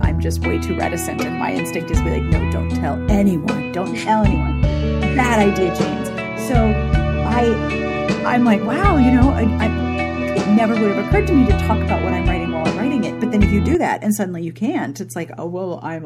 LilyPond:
<<
  \new Staff \with { instrumentName = "Violin section" } { \time 6/8 \key d \lydian \tempo 4. = 52 r2. | r2. | cis''2~ cis''8 d''8~ | d''2~ d''8 fis''8 |
d''2.~ | d''2~ d''8 r8 | }
  \new Staff \with { instrumentName = "Clean electric guitar" } { \time 6/8 \key d \lydian r8 e'8 fis'8 fis'8 b'8 a'8 | b'4. b'4 a'8~ | a'8 fis'8 fis'4 e'8 fis'8 | fis'8 d'8 fis'8 b'4 a'8~ |
a'8 fis'8 fis'4 e'8 fis'8 | fis'8 e'8 fis'8 b'4 a'8 | }
  \new Staff \with { instrumentName = "Felt piano" } { \time 6/8 \key d \lydian e8 b8 e8 b8 e8 b8 | e8 b8 e8 b8 e8 b8 | d'16 a16 d16 a16 e16 a16 fis16 a8 a8 a16 | a,16 d16 a16 d16 a16 d16 a16 d16 a16 d16 a16 d16 |
e16 b16 e16 b16 e16 b16 e16 b16 e16 b16 e16 b16 | e16 b16 e16 b16 e16 b16 e16 b16 e16 b16 e16 b16 | }
  \new Staff \with { instrumentName = "Fingered electric bass" } { \clef bass \time 6/8 \key d \lydian e,2~ e,8 d,8 | e,2~ e,8 cis,8 | d,2~ d,8 cis,8 | d,2~ d,8 d,8 |
e,2~ e,8 d,8 | e,2~ e,8 e,8 | }
  \new DrumStaff \with { instrumentName = "Drums" } \drummode { \time 6/8 <hh bd>8 hh8 hh8 <hh ss>8 hh8 <hh bd>8 | <hh bd>8 hh8 <hh bd>8 <hh ss>8 hh8 <hh bd>8 | <cymc bd>8 hh8 hh8 <hh sn>8 hh8 <hh bd>8 | <hh bd>8 hh8 hh8 <hh sn>8 hh8 <hh bd>8 |
<hh bd>8 hh8 hh8 <hh sn>8 hh8 <hh bd>8 | <hh bd>8 hh8 <hh bd>8 <hh sn>8 hh8 <hh bd>8 | }
>>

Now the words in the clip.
I'm just way too reticent, and my instinct is be like, no, don't tell anyone. Don't tell anyone. Bad idea, Janes. So I, I'm like, wow, you know, I, I, it never would have occurred to me to talk about what I'm writing while I'm writing it. But then if you do that and suddenly you can't, it's like, oh well, I'm